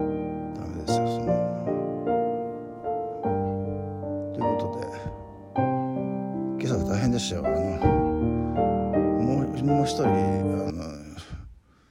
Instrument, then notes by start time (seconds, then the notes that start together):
upright piano
Already playing: D#2 A#2 D#3 G3 G4 A#4 D#5 G5
0.88 A#2 A#4 F5
1.26 F3 F4 D5
1.66 D3 G4 D#5
2.06 A#3 A#4 F5
2.84 A4 F5
3.23 G2 A#4 G5
3.64 D3
4.02 D4
4.41 A#3 D5 A#5
5.56 C3 C5 G5
5.96 G3
6.33 E4
6.71 G3
7.44 G4 E5
7.81 D#2 A#4 G5
8.21 A#2
8.56 G3 A4 F5
8.93 D#3 G4 D#5
9.68 A4 F5
10.04 G2 A#4 G5
10.43 D3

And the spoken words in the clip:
ダメですよそんなもの。ということで今朝大変でしたよあのもうもう一人あの